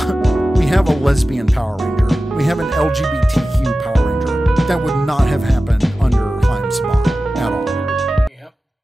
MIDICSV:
0, 0, Header, 1, 6, 480
1, 0, Start_track
1, 0, Key_signature, 6, "major"
1, 0, Tempo, 618557
1, 1150, Time_signature, 4, 2, 24, 8
1, 6421, End_track
2, 0, Start_track
2, 0, Title_t, "Flugelhorn"
2, 0, Program_c, 0, 56
2, 0, Note_on_c, 0, 66, 80
2, 915, Note_off_c, 0, 66, 0
2, 6421, End_track
3, 0, Start_track
3, 0, Title_t, "Tine electric piano"
3, 0, Program_c, 1, 4
3, 0, Note_on_c, 1, 57, 65
3, 0, Note_on_c, 1, 59, 61
3, 0, Note_on_c, 1, 61, 55
3, 0, Note_on_c, 1, 62, 59
3, 0, Note_on_c, 1, 66, 73
3, 157, Note_off_c, 1, 57, 0
3, 161, Note_on_c, 1, 56, 62
3, 164, Note_off_c, 1, 59, 0
3, 172, Note_off_c, 1, 61, 0
3, 178, Note_on_c, 1, 59, 55
3, 180, Note_off_c, 1, 62, 0
3, 189, Note_off_c, 1, 66, 0
3, 193, Note_on_c, 1, 62, 57
3, 208, Note_on_c, 1, 64, 59
3, 226, Note_on_c, 1, 65, 51
3, 273, Note_on_c, 1, 66, 69
3, 274, Note_off_c, 1, 65, 0
3, 1116, Note_off_c, 1, 56, 0
3, 1125, Note_off_c, 1, 59, 0
3, 1132, Note_off_c, 1, 62, 0
3, 1140, Note_off_c, 1, 64, 0
3, 1173, Note_off_c, 1, 66, 0
3, 1383, Note_on_c, 1, 56, 54
3, 1389, Note_on_c, 1, 58, 48
3, 1394, Note_on_c, 1, 65, 61
3, 1395, Note_on_c, 1, 66, 86
3, 1792, Note_on_c, 1, 68, 72
3, 1801, Note_off_c, 1, 66, 0
3, 2035, Note_on_c, 1, 71, 88
3, 2036, Note_off_c, 1, 68, 0
3, 2075, Note_off_c, 1, 56, 0
3, 2078, Note_off_c, 1, 58, 0
3, 2081, Note_off_c, 1, 65, 0
3, 2113, Note_on_c, 1, 73, 94
3, 2117, Note_off_c, 1, 71, 0
3, 2358, Note_on_c, 1, 75, 100
3, 2359, Note_off_c, 1, 73, 0
3, 2840, Note_on_c, 1, 73, 85
3, 2848, Note_off_c, 1, 75, 0
3, 3062, Note_on_c, 1, 52, 56
3, 3068, Note_on_c, 1, 59, 50
3, 3072, Note_on_c, 1, 63, 59
3, 3082, Note_off_c, 1, 73, 0
3, 3082, Note_on_c, 1, 71, 89
3, 3323, Note_off_c, 1, 71, 0
3, 3324, Note_on_c, 1, 70, 85
3, 3475, Note_on_c, 1, 71, 99
3, 3478, Note_off_c, 1, 70, 0
3, 3755, Note_off_c, 1, 52, 0
3, 3758, Note_off_c, 1, 59, 0
3, 3760, Note_off_c, 1, 63, 0
3, 3795, Note_on_c, 1, 68, 86
3, 3804, Note_off_c, 1, 71, 0
3, 3902, Note_off_c, 1, 68, 0
3, 4025, Note_on_c, 1, 55, 54
3, 4029, Note_on_c, 1, 58, 49
3, 4037, Note_on_c, 1, 64, 58
3, 4039, Note_on_c, 1, 66, 78
3, 4145, Note_off_c, 1, 66, 0
3, 4374, Note_off_c, 1, 55, 0
3, 4377, Note_off_c, 1, 58, 0
3, 4381, Note_off_c, 1, 64, 0
3, 4760, Note_on_c, 1, 67, 76
3, 4992, Note_on_c, 1, 71, 88
3, 5002, Note_off_c, 1, 67, 0
3, 5140, Note_off_c, 1, 71, 0
3, 5150, Note_on_c, 1, 70, 85
3, 5299, Note_off_c, 1, 70, 0
3, 5310, Note_on_c, 1, 68, 82
3, 5459, Note_off_c, 1, 68, 0
3, 5471, Note_on_c, 1, 71, 88
3, 5619, Note_off_c, 1, 71, 0
3, 5630, Note_on_c, 1, 70, 80
3, 5698, Note_on_c, 1, 58, 57
3, 5704, Note_on_c, 1, 61, 53
3, 5706, Note_on_c, 1, 63, 62
3, 5791, Note_on_c, 1, 71, 87
3, 5795, Note_off_c, 1, 70, 0
3, 5951, Note_on_c, 1, 73, 92
3, 5955, Note_off_c, 1, 71, 0
3, 6051, Note_off_c, 1, 58, 0
3, 6054, Note_off_c, 1, 61, 0
3, 6055, Note_off_c, 1, 63, 0
3, 6106, Note_off_c, 1, 73, 0
3, 6115, Note_on_c, 1, 73, 93
3, 6272, Note_on_c, 1, 75, 93
3, 6277, Note_off_c, 1, 73, 0
3, 6421, Note_off_c, 1, 75, 0
3, 6421, End_track
4, 0, Start_track
4, 0, Title_t, "Upright bass"
4, 0, Program_c, 2, 32
4, 0, Note_on_c, 2, 38, 88
4, 178, Note_off_c, 2, 38, 0
4, 189, Note_on_c, 2, 40, 91
4, 645, Note_off_c, 2, 40, 0
4, 670, Note_on_c, 2, 40, 89
4, 1047, Note_off_c, 2, 40, 0
4, 1150, Note_on_c, 2, 30, 89
4, 1623, Note_off_c, 2, 30, 0
4, 1623, Note_on_c, 2, 32, 85
4, 2003, Note_off_c, 2, 32, 0
4, 2100, Note_on_c, 2, 37, 85
4, 2561, Note_off_c, 2, 37, 0
4, 2587, Note_on_c, 2, 35, 86
4, 2965, Note_off_c, 2, 35, 0
4, 3068, Note_on_c, 2, 37, 101
4, 3525, Note_off_c, 2, 37, 0
4, 3545, Note_on_c, 2, 35, 86
4, 3924, Note_off_c, 2, 35, 0
4, 4029, Note_on_c, 2, 30, 96
4, 4486, Note_off_c, 2, 30, 0
4, 4504, Note_on_c, 2, 31, 79
4, 4963, Note_off_c, 2, 31, 0
4, 4989, Note_on_c, 2, 35, 93
4, 5446, Note_off_c, 2, 35, 0
4, 5469, Note_on_c, 2, 34, 90
4, 5847, Note_off_c, 2, 34, 0
4, 5947, Note_on_c, 2, 30, 85
4, 6405, Note_off_c, 2, 30, 0
4, 6421, End_track
5, 0, Start_track
5, 0, Title_t, "Muted upright bass strokes"
5, 1062, Note_on_c, 9, 29, 42
5, 1139, Note_off_c, 9, 29, 0
5, 2022, Note_on_c, 9, 29, 40
5, 2100, Note_off_c, 9, 29, 0
5, 2984, Note_on_c, 9, 29, 42
5, 3062, Note_off_c, 9, 29, 0
5, 3945, Note_on_c, 9, 29, 44
5, 4022, Note_off_c, 9, 29, 0
5, 5866, Note_on_c, 9, 29, 43
5, 5943, Note_off_c, 9, 29, 0
5, 6421, End_track
6, 0, Start_track
6, 0, Title_t, "Drums"
6, 188, Note_on_c, 9, 42, 85
6, 191, Note_on_c, 9, 36, 87
6, 203, Note_on_c, 9, 38, 33
6, 266, Note_off_c, 9, 42, 0
6, 268, Note_off_c, 9, 36, 0
6, 281, Note_off_c, 9, 38, 0
6, 429, Note_on_c, 9, 36, 82
6, 436, Note_on_c, 9, 42, 75
6, 507, Note_off_c, 9, 36, 0
6, 513, Note_off_c, 9, 42, 0
6, 588, Note_on_c, 9, 36, 91
6, 666, Note_off_c, 9, 36, 0
6, 669, Note_on_c, 9, 42, 85
6, 690, Note_on_c, 9, 38, 109
6, 747, Note_off_c, 9, 42, 0
6, 767, Note_off_c, 9, 38, 0
6, 831, Note_on_c, 9, 36, 86
6, 909, Note_off_c, 9, 36, 0
6, 911, Note_on_c, 9, 42, 67
6, 915, Note_on_c, 9, 36, 83
6, 989, Note_off_c, 9, 42, 0
6, 993, Note_off_c, 9, 36, 0
6, 1150, Note_on_c, 9, 36, 121
6, 1150, Note_on_c, 9, 42, 79
6, 1227, Note_off_c, 9, 36, 0
6, 1227, Note_off_c, 9, 42, 0
6, 1387, Note_on_c, 9, 42, 66
6, 1465, Note_off_c, 9, 42, 0
6, 1543, Note_on_c, 9, 36, 92
6, 1620, Note_off_c, 9, 36, 0
6, 1623, Note_on_c, 9, 42, 75
6, 1637, Note_on_c, 9, 38, 109
6, 1701, Note_off_c, 9, 42, 0
6, 1714, Note_off_c, 9, 38, 0
6, 1866, Note_on_c, 9, 46, 54
6, 1875, Note_on_c, 9, 38, 35
6, 1944, Note_off_c, 9, 46, 0
6, 1953, Note_off_c, 9, 38, 0
6, 2109, Note_on_c, 9, 42, 83
6, 2187, Note_off_c, 9, 42, 0
6, 2354, Note_on_c, 9, 42, 73
6, 2432, Note_off_c, 9, 42, 0
6, 2502, Note_on_c, 9, 42, 46
6, 2505, Note_on_c, 9, 36, 95
6, 2579, Note_off_c, 9, 42, 0
6, 2583, Note_off_c, 9, 36, 0
6, 2589, Note_on_c, 9, 42, 92
6, 2609, Note_on_c, 9, 38, 108
6, 2666, Note_off_c, 9, 42, 0
6, 2687, Note_off_c, 9, 38, 0
6, 2749, Note_on_c, 9, 36, 79
6, 2826, Note_off_c, 9, 36, 0
6, 2829, Note_on_c, 9, 42, 70
6, 2907, Note_off_c, 9, 42, 0
6, 3068, Note_on_c, 9, 36, 119
6, 3070, Note_on_c, 9, 42, 82
6, 3145, Note_off_c, 9, 36, 0
6, 3147, Note_off_c, 9, 42, 0
6, 3310, Note_on_c, 9, 42, 68
6, 3388, Note_off_c, 9, 42, 0
6, 3461, Note_on_c, 9, 36, 85
6, 3539, Note_off_c, 9, 36, 0
6, 3542, Note_on_c, 9, 42, 78
6, 3555, Note_on_c, 9, 38, 113
6, 3619, Note_off_c, 9, 42, 0
6, 3633, Note_off_c, 9, 38, 0
6, 3787, Note_on_c, 9, 42, 71
6, 3865, Note_off_c, 9, 42, 0
6, 4028, Note_on_c, 9, 36, 87
6, 4028, Note_on_c, 9, 42, 76
6, 4043, Note_on_c, 9, 38, 31
6, 4106, Note_off_c, 9, 36, 0
6, 4106, Note_off_c, 9, 42, 0
6, 4120, Note_off_c, 9, 38, 0
6, 4265, Note_on_c, 9, 36, 86
6, 4270, Note_on_c, 9, 42, 74
6, 4343, Note_off_c, 9, 36, 0
6, 4348, Note_off_c, 9, 42, 0
6, 4425, Note_on_c, 9, 36, 90
6, 4502, Note_off_c, 9, 36, 0
6, 4504, Note_on_c, 9, 42, 98
6, 4525, Note_on_c, 9, 38, 116
6, 4582, Note_off_c, 9, 42, 0
6, 4602, Note_off_c, 9, 38, 0
6, 4668, Note_on_c, 9, 36, 76
6, 4746, Note_off_c, 9, 36, 0
6, 4748, Note_on_c, 9, 42, 68
6, 4753, Note_on_c, 9, 36, 85
6, 4826, Note_off_c, 9, 42, 0
6, 4830, Note_off_c, 9, 36, 0
6, 4988, Note_on_c, 9, 36, 118
6, 4988, Note_on_c, 9, 42, 80
6, 5065, Note_off_c, 9, 42, 0
6, 5066, Note_off_c, 9, 36, 0
6, 5229, Note_on_c, 9, 42, 65
6, 5307, Note_off_c, 9, 42, 0
6, 5382, Note_on_c, 9, 36, 91
6, 5460, Note_off_c, 9, 36, 0
6, 5467, Note_on_c, 9, 42, 77
6, 5480, Note_on_c, 9, 38, 110
6, 5544, Note_off_c, 9, 42, 0
6, 5558, Note_off_c, 9, 38, 0
6, 5710, Note_on_c, 9, 42, 75
6, 5719, Note_on_c, 9, 38, 32
6, 5787, Note_off_c, 9, 42, 0
6, 5796, Note_off_c, 9, 38, 0
6, 5951, Note_on_c, 9, 42, 82
6, 6029, Note_off_c, 9, 42, 0
6, 6196, Note_on_c, 9, 42, 79
6, 6273, Note_off_c, 9, 42, 0
6, 6346, Note_on_c, 9, 36, 91
6, 6421, Note_off_c, 9, 36, 0
6, 6421, End_track
0, 0, End_of_file